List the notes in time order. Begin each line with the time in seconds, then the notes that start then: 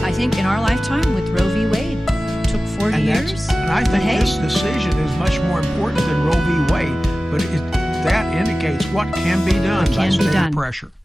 Already playing: F#1 E3 F#3 G#3 A3 B3 C#4 E4 F#4 G#4 A4 B4 C#5, impact
0.32 A3 A4, snare, ride
0.66 G#1 B3 B4, kick, ride
0.86 ride
1.02 A1 A3 A4, kick, ride
1.37 C#4 C#5, kick, ride
1.73 snare, ride
2.07 A1 A3 C#4 E4 E5, kick, ride
2.27 snare
2.44 kick, ride
2.80 A1, ride
3.15 G#1, snare, ride
3.49 C#2 F#4 F#5, kick, ride
3.67 ride
3.85 D2 D3 F#3 B3 E4 F#4, kick, ride
4.21 kick, ride
4.54 D4 D5, snare, ride
4.74 ride
4.91 D2, kick, ride
5.10 snare
5.25 C#4 C#5, kick, ride
5.63 D2, ride
5.95 B3 B4, snare, ride
6.31 D2 B3 B4, kick, ride
6.68 E2 G#3 B3 E4, kick, ride
7.04 kick, ride
7.39 snare, ride
7.72 E2 F#4 F#5, kick, ride
7.92 snare
8.07 E4 E5, kick, ride
8.45 E2, ride
8.80 D2, snare, ride
9.13 E2 E4 E5, open hi-hat, ride
9.48 F#1 C#3 E3 F#3 A3 C#4 E4 G#4 C#5, kick, hi-hat pedal, ride, tambourine
9.86 kick, ride, tambourine
10.19 B3 B4, snare, ride, tambourine
10.39 ride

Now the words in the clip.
I think in our lifetime with Roe v. Wade. Took forty and years. And I think hey, this decision is much more important than Roe v. Wade. But it, that indicates what can be done what by state done pressure.